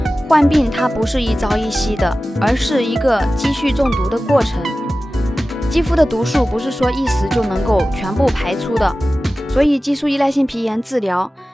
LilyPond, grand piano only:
\new Staff \with { instrumentName = "Grand piano" } { \time 4/4 \key a \mixolydian \tempo 4 = 124 <g b d' e' b'>8 r16 <g b d' e' b'>16 r16 <g b d' e' b'>8. r8 <g b d' e' fis'>8 r16 <g b d' e' b'>8 r16 | <a b cis' e' b'>8 r16 <a b cis' e' b'>16 r16 <a b cis' e' b'>8. r8 <a b cis' e' b'>8 r16 <a b cis' e' b'>8 r16 | <a b cis' e' b'>8 r16 <a b cis' e' b'>16 r16 <a b cis' e' b'>8. r8 <a b cis' e' b'>8 r16 <a b cis' e' b'>8 r16 | <d' fis' b'>8 r16 <d' fis' b'>16 r16 <d' fis' b'>8. r8 <d' fis' b'>8 r16 <d' fis' b'>16 <g b d' e' b'>8~ |
<g b d' e' b'>8 r16 <g b d' e' g'>16 r16 <g b d' e' b'>8. <cis' fis' a'>8 <cis' fis' a'>8 r16 <cis' fis' a'>8 r16 | }